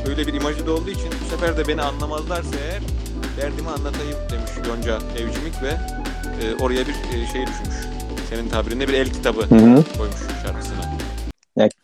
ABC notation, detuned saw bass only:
X:1
M:4/4
L:1/16
Q:"Swing 16ths" 1/4=170
K:Ephr
V:1 name="Detuned saw bass" clef=bass
A,,,8- A,,, z2 A,,,4- A,,, | A,,,8- A,,,2 D,,2 A,,,4- | A,,,8- A,,, z2 B,,,3 E,,,2 | E,,,8- E,,,2 A,,,2 E,,,4- |
E,,,8- E,,, z2 E,,,4- E,,, | E,,,8- E,,,2 A,,,2 E,,,4- | E,,,8- E,,, z2 ^F,,, z4 | A,,,8- A,,,2 D,,2 A,,,4 |]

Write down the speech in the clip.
öyle bir imajı da olduğu için bu sefer de beni anlamazlarsa eğer derdimi anlatayım demiş Yonca Evcimik ve e, oraya bir e, şey düşmüş. Senin tabirinde bir el kitabı Hı hı. koymuş şarkısına. Ya-